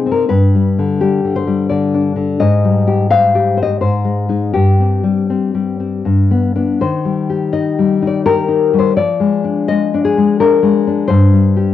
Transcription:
nylon-string guitar
Already playing: C3 D#4
0.06 C4
0.11 A#4
0.29 G2 B4
0.55 G3
0.79 D3
1.01 G3 G4
1.25 D3
1.36 C5
1.47 G3
1.70 D3 D5
1.94 D4
2.16 D3
2.40 G#2 D#5
2.65 G3
2.87 G4
3.11 C5 F5
3.35 G4
3.57 C5
3.63 D#5
3.81 G#2 C5
4.05 G#3
4.29 G#3 D#4
4.53 G2 G4
4.80 C4
5.04 G3
5.30 C4
5.54 G3
5.80 C4
6.05 G2
6.31 B3
6.56 B3 D4
6.81 D#3 C5
7.05 G3
7.30 G4
7.53 D#4 D#5
7.79 G3
8.02 D#4
8.07 D5
8.26 G4 A#4
8.48 D#4
8.73 G3
8.79 C5
8.97 F3 D5
9.20 G#3
9.44 D4
9.68 G#3 D#5
9.94 D4
10.05 G#4
10.18 G#3
10.40 D4 A#4
10.63 G#3
10.87 D4
11.08 G2 C5
11.33 G3
11.57 G4

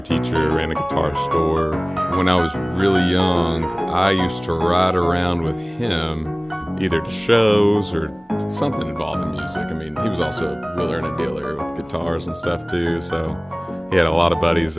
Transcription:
upright piano
0.10 B1 B2
0.35 A#4 A#5
0.51 D#3 B3 D#4 G#4 G#5
0.75 C#5 G#5 C#6
0.91 C#2 C#3
1.15 B4 B5
1.31 F3 B3 D4 C#5 C#6
1.57 D5 D6
1.72 F#1 F#2
1.97 D#5 D#6
2.12 F#3 A#3 C#4 C#5 C#6
2.38 F#5 D#6 F#6
2.54 B1 B2
2.80 F5 F6
2.95 F#3 B3 D#4 F#5 F#6
3.20 G#4 C#5 G#5
3.35 A#1 A#2
3.62 A#4 A#5
3.78 F#3 C#4 F#4 G#4 G#5
4.04 C#5 C#6
4.18 B1 B2 B4 F#5 B5
4.61 F#3 B3 D#4 G#4 D#5 G#5
4.90 F#4 F#5
5.02 C#3 F4 C#5 F5
5.43 D#3 F#4
5.83 F3 G#4
6.25 D#3 F#4
6.50 F#5 C#6 F#6
6.67 F#1 F#2
6.91 C#5 A#5 C#6
7.07 F#3 A#3 C#4
7.32 C5 A5 C6
7.49 F#1 F#2
7.74 A4 F#5 A5
7.91 F#3 C4 D#4
8.30 G#1 G#2 G#4 G#5
8.57 B4 B5
8.72 F3 B3 C#4 C#5 C#6
8.96 C#5 C#6
9.13 F#1 F#2 D#5 D#6
9.38 F5 F6
9.55 F#3 A#3 F#4 F#5 F#6
9.96 B1 B2 D#5 D#6
10.21 F#5 F#6
10.37 F#3 B3 F#4 F5 F6
10.63 D#5 D#6
10.78 B1 B2 D5 D6
11.03 C#5 C#6
11.18 F#3 B3 F#4 B4 B5
11.43 D5 D6
11.59 C#2 C#3 C#5 G#5 C#6
12.01 F1 F2
12.28 D#5 D#6
12.43 D#1 D#2 F5 F6
12.68 F#5 F#6
12.86 F1 F2 G#5 G#6
13.10 F#5 C#6 F#6
13.26 F#1 F#2
13.51 C#5 A#5 C#6
13.68 F#3 A#3 C#4
13.92 C5 A5 C6
14.08 F#1 F#2
14.33 A4 F#5 A5
14.50 F#3 C4 D#4

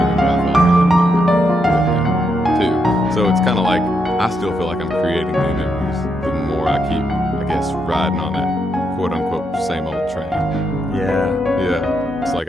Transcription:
grand piano
Already playing: C#2 G#2 F3 F#5 G#5
0.01 G#3
0.18 C#4 F5
0.39 F4
0.55 F2 D6
0.76 D3
0.91 F3 A#5
1.14 G#3
1.28 A#3 D5
1.49 F4
1.64 D#2 F5
1.87 A#2
2.05 F#3 F#5
2.28 A#3
2.45 D#4 G#5
2.67 F#4
2.84 B1 A#5
3.08 F#2
3.25 F#3 F#5
3.48 A#3
3.65 D#4 G#5
3.87 F#4
4.05 A#4 F#5
4.30 F#4
4.50 A#4
4.72 F#4
4.91 A#4 D#5
5.15 F#4
5.34 C#2 C#5
5.60 G#2
5.81 F#3
6.05 G#3
6.23 C#4 C#5
6.48 F#4
6.66 C#2 F5
6.91 G#2
7.10 F3 F#5
7.33 G#3
7.50 C#4 G#5
7.74 F4
7.92 F#2 A#5
8.15 F#3
8.34 C#3 F#5
8.57 A#3
8.74 C#4 G#5
8.98 A#3
9.15 A#4 F#5
9.36 C#5
9.54 A#4 F5
9.76 C#5
9.92 A#4 D#5
10.15 C#5
10.32 G#1 F5
10.54 G#2
10.72 C#3
10.92 B3
11.09 C#4 B4
11.30 B3
11.45 C#4 C#5
11.68 B3
11.84 C#4 D#5
12.05 B3
12.22 C#4 F5

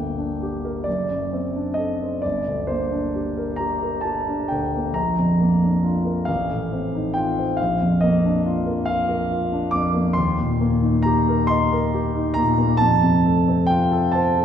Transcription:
grand piano
Already playing: G1 D2 A#3 G5
0.19 D4
0.43 G4
0.65 A#4
0.84 F#1 D5
1.10 F#2
1.33 C4
1.56 D4
1.74 A4 D#5
2.02 C5
2.22 G1 D5
2.47 D2
2.67 A#3 C5
2.92 D4
3.16 G4
3.37 A#4
3.56 G4 A#5
3.83 A#4
4.01 G4 A5
4.28 D4
4.48 D2 G5
4.76 A#3
4.93 A#1 A#5
5.19 F2
5.40 A#3
5.63 D4
5.84 F4
6.05 A#4
6.25 A1 F5
6.51 A2
6.73 C4
6.95 D#4
7.14 F4 G5
7.39 C5
7.57 A#1 F5
7.81 F2
8.01 A#3 D#5
8.25 D4
8.46 F4
8.66 A#4
8.86 F4 F5
9.09 A#4
9.31 F4
9.52 D4
9.71 F2 D6
9.94 A#3
10.13 D#2 C6
10.38 A#2
10.61 A#3
10.82 D#4
11.03 G4 A#5
11.29 A#4
11.47 D#5 C6
11.72 A#4
11.94 G4
12.15 D#4
12.34 A#2 A#5
12.58 A#3
12.77 F2 A5
13.03 C3
13.26 A3
13.48 C4
13.67 F4 G5
13.92 A4
14.12 C5 A5
14.37 A4

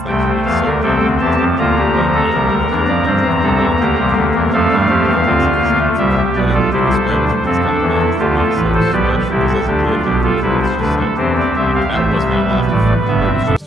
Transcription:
pipe organ
0.08 C2 C3 A3 G5
0.27 C5
0.45 E2 E3 F5
0.65 D2 D3 A#4
0.83 C2 C3 C4 A4 G5
1.02 D2 D3
1.21 E2 E3 G4 A5
1.40 F2 F3
1.59 D2 D3 A#3 F4 A#5
1.78 G4
1.95 F3
2.14 A4
2.33 C2 C3 G3 A#4
2.51 D2 D3
2.70 E2 E3 D4
2.88 F2 F3 D5
3.06 G2 G3 C4 C5
3.25 E2 E3
3.43 C2 C3 A4
3.61 E2 E3
3.79 D2 D3 A#3 G4
3.98 C2 C3
4.16 D2 D3
4.34 E2 E3 A#4
4.53 F2 F3 A3 A4 F5
4.71 G2 G3
4.89 F2 F3 G4
5.07 E2 E3
5.26 D2 D3 C4 F4
5.62 A#3
5.80 A3
5.98 C2 C3 G3 G4 E5
6.17 G4
6.36 B1 B2 B4 D5
6.54 F4 A4
6.73 C2 C3 E4 G4 C5
6.91 A4
7.09 D2 D3 D4 B4
7.28 C5
7.46 F2 F3 C4 A4
7.64 D4
7.82 E2 E3
8.01 E4
8.19 D2 D3 F4 G4
8.37 A4
8.56 A1 A2 B4
8.74 A4 C5
8.93 B1 B2 G4 B4 D5
9.11 B4
9.30 C2 C3 E4 G4
9.49 A4
9.67 D2 D3 D4 G4
9.86 F4
10.05 B1 B2 G4
10.23 F4 A4
10.42 C2 C3 E4 B4
10.61 C5
10.80 D2 D3 D4 B4
10.99 A4
11.17 E2 E3 C4 G4 C5
11.37 D5
11.56 C2 C3 E5
11.75 F5
11.94 A1 A2 A3 C5 E5
12.13 C2 C3
12.32 G3 B4
12.51 B1 B2
12.70 A1 A2 A3 D5
13.08 G1 G2 B3 E5
13.27 C4
13.45 F1 F2 D4 A4

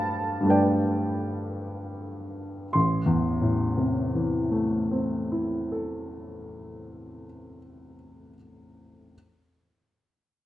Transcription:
grand piano
Already playing: G2 G3 A3 D4 B4 F5 G5 A5 B5
0.40 G2 G3
0.45 A3 D4
0.49 B4 D5 G5
2.73 A1 C6
3.06 E2
3.42 A2
3.77 C3
4.15 E3
4.51 A3
4.91 C4
5.32 E4
5.72 A4

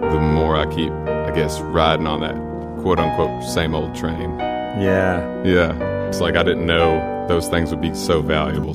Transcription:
grand piano
0.02 D#2 G4 A#4
0.28 F3
0.56 A#3
0.81 G4
1.06 A#3 A#4 D#5
1.33 G4
1.59 D#4
1.81 A#3
2.07 F3
2.29 A#3
2.53 F3
2.76 A#3
2.97 B1 D#5 G#5
3.23 F#3
3.48 B3
3.70 F#4
3.93 B3
4.18 F#4
4.39 D#4 D#5 F#5
4.65 B3
4.86 F#3 B4 D#5
5.12 B3
5.35 F#3
5.59 B3
5.80 G1 B4 D5
6.07 G3
6.31 B3
6.56 A4
6.80 B3 D5 G5
7.06 A4
7.31 D4
7.56 B3
7.81 G3
8.03 B3
8.26 G3
8.47 B3

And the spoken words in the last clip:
the more I keep I guess riding on that quote unquote same old train. Yeah. Yeah. It's like I didn't know those things would be so valuable